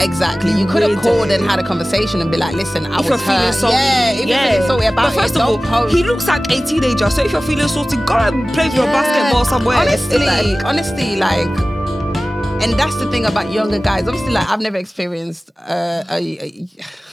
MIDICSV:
0, 0, Header, 1, 6, 480
1, 0, Start_track
1, 0, Key_signature, 0, "minor"
1, 0, Tempo, 566038
1, 226, Time_signature, 4, 2, 24, 8
1, 12271, End_track
2, 0, Start_track
2, 0, Title_t, "Pedal steel guitar"
2, 0, Program_c, 0, 26
2, 0, Note_on_c, 0, 69, 66
2, 238, Note_on_c, 0, 71, 78
2, 239, Note_off_c, 0, 69, 0
2, 706, Note_off_c, 0, 71, 0
2, 716, Note_on_c, 0, 71, 77
2, 1194, Note_off_c, 0, 71, 0
2, 1197, Note_on_c, 0, 76, 82
2, 1676, Note_off_c, 0, 76, 0
2, 1679, Note_on_c, 0, 74, 82
2, 2008, Note_off_c, 0, 74, 0
2, 2152, Note_on_c, 0, 71, 76
2, 2636, Note_off_c, 0, 71, 0
2, 2639, Note_on_c, 0, 72, 76
2, 2856, Note_off_c, 0, 72, 0
2, 2876, Note_on_c, 0, 71, 73
2, 3797, Note_off_c, 0, 71, 0
2, 3819, Note_on_c, 0, 71, 64
2, 4053, Note_off_c, 0, 71, 0
2, 4056, Note_on_c, 0, 72, 88
2, 4778, Note_on_c, 0, 74, 89
2, 4803, Note_off_c, 0, 72, 0
2, 5029, Note_off_c, 0, 74, 0
2, 5034, Note_on_c, 0, 76, 90
2, 5147, Note_off_c, 0, 76, 0
2, 5150, Note_on_c, 0, 74, 81
2, 5257, Note_off_c, 0, 74, 0
2, 5260, Note_on_c, 0, 76, 95
2, 5743, Note_off_c, 0, 76, 0
2, 5747, Note_on_c, 0, 74, 84
2, 5985, Note_on_c, 0, 72, 86
2, 5993, Note_off_c, 0, 74, 0
2, 6711, Note_off_c, 0, 72, 0
2, 6715, Note_on_c, 0, 71, 92
2, 6933, Note_on_c, 0, 69, 80
2, 6957, Note_off_c, 0, 71, 0
2, 7054, Note_off_c, 0, 69, 0
2, 7058, Note_on_c, 0, 71, 83
2, 7158, Note_off_c, 0, 71, 0
2, 7161, Note_on_c, 0, 69, 92
2, 7619, Note_off_c, 0, 69, 0
2, 7662, Note_on_c, 0, 72, 89
2, 7898, Note_on_c, 0, 74, 94
2, 7911, Note_off_c, 0, 72, 0
2, 8611, Note_off_c, 0, 74, 0
2, 8615, Note_on_c, 0, 77, 109
2, 8860, Note_off_c, 0, 77, 0
2, 8863, Note_on_c, 0, 79, 99
2, 9581, Note_on_c, 0, 71, 86
2, 9606, Note_off_c, 0, 79, 0
2, 9806, Note_off_c, 0, 71, 0
2, 9810, Note_on_c, 0, 74, 97
2, 10297, Note_off_c, 0, 74, 0
2, 10301, Note_on_c, 0, 71, 82
2, 10789, Note_off_c, 0, 71, 0
2, 10792, Note_on_c, 0, 74, 79
2, 11235, Note_off_c, 0, 74, 0
2, 11982, Note_on_c, 0, 72, 99
2, 12271, Note_off_c, 0, 72, 0
2, 12271, End_track
3, 0, Start_track
3, 0, Title_t, "Clean electric guitar"
3, 0, Program_c, 1, 27
3, 0, Note_on_c, 1, 60, 63
3, 231, Note_off_c, 1, 60, 0
3, 233, Note_on_c, 1, 64, 76
3, 469, Note_off_c, 1, 64, 0
3, 472, Note_on_c, 1, 62, 66
3, 709, Note_off_c, 1, 62, 0
3, 717, Note_on_c, 1, 64, 67
3, 951, Note_off_c, 1, 64, 0
3, 957, Note_on_c, 1, 62, 70
3, 1188, Note_off_c, 1, 62, 0
3, 1191, Note_on_c, 1, 59, 67
3, 1417, Note_off_c, 1, 59, 0
3, 1427, Note_on_c, 1, 59, 67
3, 1665, Note_off_c, 1, 59, 0
3, 1669, Note_on_c, 1, 62, 70
3, 1907, Note_off_c, 1, 62, 0
3, 1911, Note_on_c, 1, 60, 67
3, 2147, Note_on_c, 1, 64, 76
3, 2148, Note_off_c, 1, 60, 0
3, 2386, Note_off_c, 1, 64, 0
3, 2389, Note_on_c, 1, 62, 64
3, 2627, Note_off_c, 1, 62, 0
3, 2628, Note_on_c, 1, 64, 62
3, 2862, Note_on_c, 1, 62, 65
3, 2867, Note_off_c, 1, 64, 0
3, 3095, Note_off_c, 1, 62, 0
3, 3099, Note_on_c, 1, 59, 70
3, 3331, Note_off_c, 1, 59, 0
3, 3341, Note_on_c, 1, 59, 66
3, 3582, Note_off_c, 1, 59, 0
3, 3585, Note_on_c, 1, 62, 67
3, 3816, Note_off_c, 1, 62, 0
3, 3819, Note_on_c, 1, 60, 65
3, 4062, Note_off_c, 1, 60, 0
3, 4070, Note_on_c, 1, 64, 83
3, 4306, Note_on_c, 1, 62, 66
3, 4308, Note_off_c, 1, 64, 0
3, 4545, Note_off_c, 1, 62, 0
3, 4546, Note_on_c, 1, 64, 78
3, 4784, Note_on_c, 1, 62, 76
3, 4786, Note_off_c, 1, 64, 0
3, 5025, Note_off_c, 1, 62, 0
3, 5029, Note_on_c, 1, 60, 80
3, 5258, Note_off_c, 1, 60, 0
3, 5268, Note_on_c, 1, 60, 77
3, 5507, Note_off_c, 1, 60, 0
3, 5510, Note_on_c, 1, 62, 75
3, 5748, Note_off_c, 1, 62, 0
3, 5752, Note_on_c, 1, 60, 72
3, 5989, Note_off_c, 1, 60, 0
3, 5994, Note_on_c, 1, 64, 86
3, 6230, Note_off_c, 1, 64, 0
3, 6233, Note_on_c, 1, 62, 69
3, 6469, Note_off_c, 1, 62, 0
3, 6472, Note_on_c, 1, 64, 79
3, 6709, Note_off_c, 1, 64, 0
3, 6712, Note_on_c, 1, 62, 77
3, 6943, Note_off_c, 1, 62, 0
3, 6947, Note_on_c, 1, 60, 80
3, 7179, Note_off_c, 1, 60, 0
3, 7189, Note_on_c, 1, 60, 76
3, 7427, Note_off_c, 1, 60, 0
3, 7432, Note_on_c, 1, 62, 87
3, 7668, Note_off_c, 1, 62, 0
3, 7672, Note_on_c, 1, 60, 76
3, 7904, Note_on_c, 1, 65, 85
3, 7908, Note_off_c, 1, 60, 0
3, 8145, Note_off_c, 1, 65, 0
3, 8151, Note_on_c, 1, 64, 72
3, 8379, Note_off_c, 1, 64, 0
3, 8382, Note_on_c, 1, 65, 78
3, 8622, Note_off_c, 1, 65, 0
3, 8625, Note_on_c, 1, 64, 75
3, 8865, Note_off_c, 1, 64, 0
3, 8865, Note_on_c, 1, 62, 88
3, 9099, Note_off_c, 1, 62, 0
3, 9109, Note_on_c, 1, 62, 74
3, 9347, Note_off_c, 1, 62, 0
3, 9349, Note_on_c, 1, 64, 80
3, 9587, Note_off_c, 1, 64, 0
3, 9589, Note_on_c, 1, 62, 76
3, 9827, Note_off_c, 1, 62, 0
3, 9833, Note_on_c, 1, 65, 83
3, 10067, Note_off_c, 1, 65, 0
3, 10071, Note_on_c, 1, 64, 70
3, 10305, Note_off_c, 1, 64, 0
3, 10309, Note_on_c, 1, 65, 73
3, 10541, Note_off_c, 1, 65, 0
3, 10544, Note_on_c, 1, 64, 77
3, 10785, Note_off_c, 1, 64, 0
3, 10789, Note_on_c, 1, 62, 79
3, 11010, Note_off_c, 1, 62, 0
3, 11020, Note_on_c, 1, 62, 72
3, 11263, Note_off_c, 1, 62, 0
3, 11268, Note_on_c, 1, 64, 75
3, 11507, Note_off_c, 1, 64, 0
3, 11511, Note_on_c, 1, 62, 75
3, 11745, Note_on_c, 1, 64, 92
3, 11748, Note_off_c, 1, 62, 0
3, 11985, Note_off_c, 1, 64, 0
3, 11985, Note_on_c, 1, 62, 67
3, 12225, Note_off_c, 1, 62, 0
3, 12231, Note_on_c, 1, 64, 72
3, 12271, Note_off_c, 1, 64, 0
3, 12271, End_track
4, 0, Start_track
4, 0, Title_t, "Tonewheel organ"
4, 0, Program_c, 2, 16
4, 0, Note_on_c, 2, 57, 57
4, 0, Note_on_c, 2, 60, 50
4, 0, Note_on_c, 2, 62, 62
4, 185, Note_off_c, 2, 57, 0
4, 185, Note_off_c, 2, 60, 0
4, 227, Note_on_c, 2, 65, 54
4, 230, Note_on_c, 2, 69, 54
4, 235, Note_on_c, 2, 71, 67
4, 237, Note_on_c, 2, 55, 58
4, 2128, Note_off_c, 2, 69, 0
4, 2151, Note_on_c, 2, 67, 56
4, 4032, Note_off_c, 2, 62, 0
4, 4032, Note_off_c, 2, 65, 0
4, 4036, Note_off_c, 2, 71, 0
4, 4037, Note_off_c, 2, 55, 0
4, 4049, Note_off_c, 2, 67, 0
4, 4063, Note_on_c, 2, 57, 64
4, 4063, Note_on_c, 2, 64, 72
4, 4069, Note_on_c, 2, 60, 59
4, 7870, Note_off_c, 2, 57, 0
4, 7870, Note_off_c, 2, 64, 0
4, 7873, Note_off_c, 2, 60, 0
4, 7899, Note_on_c, 2, 62, 61
4, 7900, Note_on_c, 2, 65, 64
4, 7900, Note_on_c, 2, 69, 60
4, 7901, Note_on_c, 2, 71, 75
4, 7904, Note_on_c, 2, 55, 70
4, 11708, Note_off_c, 2, 62, 0
4, 11709, Note_off_c, 2, 65, 0
4, 11709, Note_off_c, 2, 69, 0
4, 11710, Note_off_c, 2, 71, 0
4, 11711, Note_off_c, 2, 55, 0
4, 11752, Note_on_c, 2, 64, 74
4, 11754, Note_on_c, 2, 57, 67
4, 11754, Note_on_c, 2, 60, 61
4, 12271, Note_off_c, 2, 57, 0
4, 12271, Note_off_c, 2, 60, 0
4, 12271, Note_off_c, 2, 64, 0
4, 12271, End_track
5, 0, Start_track
5, 0, Title_t, "Fingered electric bass"
5, 0, Program_c, 3, 33
5, 0, Note_on_c, 3, 29, 74
5, 211, Note_off_c, 3, 29, 0
5, 224, Note_on_c, 3, 31, 90
5, 911, Note_off_c, 3, 31, 0
5, 947, Note_on_c, 3, 31, 80
5, 1632, Note_off_c, 3, 31, 0
5, 1663, Note_on_c, 3, 33, 83
5, 1904, Note_off_c, 3, 33, 0
5, 1904, Note_on_c, 3, 29, 76
5, 2129, Note_off_c, 3, 29, 0
5, 2134, Note_on_c, 3, 31, 81
5, 2826, Note_off_c, 3, 31, 0
5, 2861, Note_on_c, 3, 31, 85
5, 3789, Note_off_c, 3, 31, 0
5, 3821, Note_on_c, 3, 31, 76
5, 4051, Note_off_c, 3, 31, 0
5, 4065, Note_on_c, 3, 33, 99
5, 4407, Note_off_c, 3, 33, 0
5, 4419, Note_on_c, 3, 33, 90
5, 4764, Note_off_c, 3, 33, 0
5, 4775, Note_on_c, 3, 33, 94
5, 5706, Note_off_c, 3, 33, 0
5, 5739, Note_on_c, 3, 31, 92
5, 5988, Note_off_c, 3, 31, 0
5, 5988, Note_on_c, 3, 33, 105
5, 6328, Note_off_c, 3, 33, 0
5, 6340, Note_on_c, 3, 33, 97
5, 6684, Note_off_c, 3, 33, 0
5, 6700, Note_on_c, 3, 33, 95
5, 7629, Note_off_c, 3, 33, 0
5, 7906, Note_on_c, 3, 31, 104
5, 8248, Note_off_c, 3, 31, 0
5, 8268, Note_on_c, 3, 31, 96
5, 8609, Note_off_c, 3, 31, 0
5, 8628, Note_on_c, 3, 31, 85
5, 9553, Note_off_c, 3, 31, 0
5, 9586, Note_on_c, 3, 29, 94
5, 9814, Note_off_c, 3, 29, 0
5, 9823, Note_on_c, 3, 31, 104
5, 10166, Note_off_c, 3, 31, 0
5, 10189, Note_on_c, 3, 31, 96
5, 10529, Note_off_c, 3, 31, 0
5, 10545, Note_on_c, 3, 31, 100
5, 11471, Note_off_c, 3, 31, 0
5, 11741, Note_on_c, 3, 33, 101
5, 12085, Note_off_c, 3, 33, 0
5, 12091, Note_on_c, 3, 33, 93
5, 12271, Note_off_c, 3, 33, 0
5, 12271, End_track
6, 0, Start_track
6, 0, Title_t, "Drums"
6, 4063, Note_on_c, 9, 43, 114
6, 4063, Note_on_c, 9, 54, 68
6, 4064, Note_on_c, 9, 36, 109
6, 4148, Note_off_c, 9, 43, 0
6, 4148, Note_off_c, 9, 54, 0
6, 4149, Note_off_c, 9, 36, 0
6, 4306, Note_on_c, 9, 54, 62
6, 4391, Note_off_c, 9, 54, 0
6, 4428, Note_on_c, 9, 43, 64
6, 4513, Note_off_c, 9, 43, 0
6, 4545, Note_on_c, 9, 54, 86
6, 4546, Note_on_c, 9, 38, 103
6, 4630, Note_off_c, 9, 38, 0
6, 4630, Note_off_c, 9, 54, 0
6, 4789, Note_on_c, 9, 43, 61
6, 4789, Note_on_c, 9, 54, 57
6, 4873, Note_off_c, 9, 43, 0
6, 4873, Note_off_c, 9, 54, 0
6, 5025, Note_on_c, 9, 36, 83
6, 5027, Note_on_c, 9, 54, 68
6, 5110, Note_off_c, 9, 36, 0
6, 5112, Note_off_c, 9, 54, 0
6, 5268, Note_on_c, 9, 54, 58
6, 5353, Note_off_c, 9, 54, 0
6, 5386, Note_on_c, 9, 43, 67
6, 5471, Note_off_c, 9, 43, 0
6, 5505, Note_on_c, 9, 54, 88
6, 5506, Note_on_c, 9, 38, 107
6, 5589, Note_off_c, 9, 54, 0
6, 5591, Note_off_c, 9, 38, 0
6, 5988, Note_on_c, 9, 36, 114
6, 5992, Note_on_c, 9, 43, 112
6, 5992, Note_on_c, 9, 54, 68
6, 6073, Note_off_c, 9, 36, 0
6, 6077, Note_off_c, 9, 43, 0
6, 6077, Note_off_c, 9, 54, 0
6, 6229, Note_on_c, 9, 54, 62
6, 6314, Note_off_c, 9, 54, 0
6, 6351, Note_on_c, 9, 43, 68
6, 6436, Note_off_c, 9, 43, 0
6, 6468, Note_on_c, 9, 54, 77
6, 6469, Note_on_c, 9, 38, 101
6, 6553, Note_off_c, 9, 54, 0
6, 6554, Note_off_c, 9, 38, 0
6, 6714, Note_on_c, 9, 43, 57
6, 6714, Note_on_c, 9, 54, 58
6, 6798, Note_off_c, 9, 43, 0
6, 6798, Note_off_c, 9, 54, 0
6, 6950, Note_on_c, 9, 36, 86
6, 6952, Note_on_c, 9, 54, 68
6, 7034, Note_off_c, 9, 36, 0
6, 7037, Note_off_c, 9, 54, 0
6, 7192, Note_on_c, 9, 54, 59
6, 7277, Note_off_c, 9, 54, 0
6, 7310, Note_on_c, 9, 43, 66
6, 7395, Note_off_c, 9, 43, 0
6, 7429, Note_on_c, 9, 54, 87
6, 7430, Note_on_c, 9, 38, 102
6, 7514, Note_off_c, 9, 54, 0
6, 7515, Note_off_c, 9, 38, 0
6, 7911, Note_on_c, 9, 36, 109
6, 7911, Note_on_c, 9, 43, 119
6, 7911, Note_on_c, 9, 54, 67
6, 7995, Note_off_c, 9, 36, 0
6, 7996, Note_off_c, 9, 43, 0
6, 7996, Note_off_c, 9, 54, 0
6, 8148, Note_on_c, 9, 54, 64
6, 8233, Note_off_c, 9, 54, 0
6, 8271, Note_on_c, 9, 43, 71
6, 8356, Note_off_c, 9, 43, 0
6, 8388, Note_on_c, 9, 54, 83
6, 8389, Note_on_c, 9, 38, 104
6, 8473, Note_off_c, 9, 38, 0
6, 8473, Note_off_c, 9, 54, 0
6, 8627, Note_on_c, 9, 43, 58
6, 8627, Note_on_c, 9, 54, 62
6, 8712, Note_off_c, 9, 43, 0
6, 8712, Note_off_c, 9, 54, 0
6, 8867, Note_on_c, 9, 36, 82
6, 8869, Note_on_c, 9, 54, 69
6, 8952, Note_off_c, 9, 36, 0
6, 8953, Note_off_c, 9, 54, 0
6, 9102, Note_on_c, 9, 54, 58
6, 9187, Note_off_c, 9, 54, 0
6, 9220, Note_on_c, 9, 43, 60
6, 9304, Note_off_c, 9, 43, 0
6, 9337, Note_on_c, 9, 54, 86
6, 9338, Note_on_c, 9, 38, 100
6, 9422, Note_off_c, 9, 54, 0
6, 9423, Note_off_c, 9, 38, 0
6, 9818, Note_on_c, 9, 43, 114
6, 9818, Note_on_c, 9, 54, 65
6, 9824, Note_on_c, 9, 36, 106
6, 9903, Note_off_c, 9, 43, 0
6, 9903, Note_off_c, 9, 54, 0
6, 9909, Note_off_c, 9, 36, 0
6, 10062, Note_on_c, 9, 54, 61
6, 10147, Note_off_c, 9, 54, 0
6, 10179, Note_on_c, 9, 43, 66
6, 10264, Note_off_c, 9, 43, 0
6, 10300, Note_on_c, 9, 54, 84
6, 10301, Note_on_c, 9, 38, 107
6, 10385, Note_off_c, 9, 38, 0
6, 10385, Note_off_c, 9, 54, 0
6, 10544, Note_on_c, 9, 43, 63
6, 10544, Note_on_c, 9, 54, 64
6, 10629, Note_off_c, 9, 43, 0
6, 10629, Note_off_c, 9, 54, 0
6, 10781, Note_on_c, 9, 54, 68
6, 10782, Note_on_c, 9, 36, 86
6, 10866, Note_off_c, 9, 54, 0
6, 10867, Note_off_c, 9, 36, 0
6, 11018, Note_on_c, 9, 54, 59
6, 11103, Note_off_c, 9, 54, 0
6, 11138, Note_on_c, 9, 43, 65
6, 11223, Note_off_c, 9, 43, 0
6, 11258, Note_on_c, 9, 54, 86
6, 11259, Note_on_c, 9, 38, 107
6, 11342, Note_off_c, 9, 54, 0
6, 11344, Note_off_c, 9, 38, 0
6, 11619, Note_on_c, 9, 43, 60
6, 11703, Note_off_c, 9, 43, 0
6, 11740, Note_on_c, 9, 43, 113
6, 11740, Note_on_c, 9, 54, 69
6, 11742, Note_on_c, 9, 36, 110
6, 11824, Note_off_c, 9, 43, 0
6, 11824, Note_off_c, 9, 54, 0
6, 11826, Note_off_c, 9, 36, 0
6, 11983, Note_on_c, 9, 54, 67
6, 12068, Note_off_c, 9, 54, 0
6, 12102, Note_on_c, 9, 43, 71
6, 12187, Note_off_c, 9, 43, 0
6, 12222, Note_on_c, 9, 38, 109
6, 12222, Note_on_c, 9, 54, 86
6, 12271, Note_off_c, 9, 38, 0
6, 12271, Note_off_c, 9, 54, 0
6, 12271, End_track
0, 0, End_of_file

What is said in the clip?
Exactly. You, could have called and had a conversation and be like, listen, I If was you're feeling hurt. salty, Yeah, if you're feeling salty about but first it, of all, don't post. he looks like a teenager. So if you're feeling salty, go and play with your basketball somewhere. Honestly, Like- honestly, like, and that's the thing about younger guys. Obviously, like I've never experienced uh, a, a